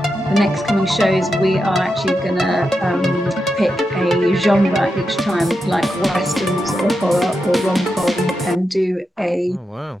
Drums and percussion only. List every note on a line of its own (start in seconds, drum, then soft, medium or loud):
5.19 snare soft
5.19 closed hi-hat medium
5.29 closed hi-hat soft
5.40 open hi-hat loud
5.51 cross-stick medium
5.51 snare soft
5.61 closed hi-hat medium
5.72 closed hi-hat soft
5.83 snare soft
5.83 open hi-hat loud
5.94 closed hi-hat soft
6.04 snare soft
6.04 closed hi-hat medium
6.15 closed hi-hat soft
6.26 open hi-hat loud
6.36 cross-stick medium
6.36 snare soft
6.47 closed hi-hat medium
6.58 closed hi-hat soft
6.68 open hi-hat loud
6.79 cross-stick medium
6.79 closed hi-hat soft
6.90 snare medium
6.90 closed hi-hat medium
7.01 closed hi-hat soft
7.11 open hi-hat loud
7.22 cross-stick medium
7.22 snare soft
7.33 closed hi-hat medium
7.43 closed hi-hat soft
7.54 snare medium
7.54 open hi-hat loud
7.65 closed hi-hat soft
7.75 snare medium
7.75 closed hi-hat medium
7.86 closed hi-hat soft
7.97 open hi-hat loud
8.08 cross-stick medium
8.08 snare medium
8.18 closed hi-hat medium
8.29 cross-stick medium
8.29 closed hi-hat soft
8.40 open hi-hat loud
8.50 closed hi-hat soft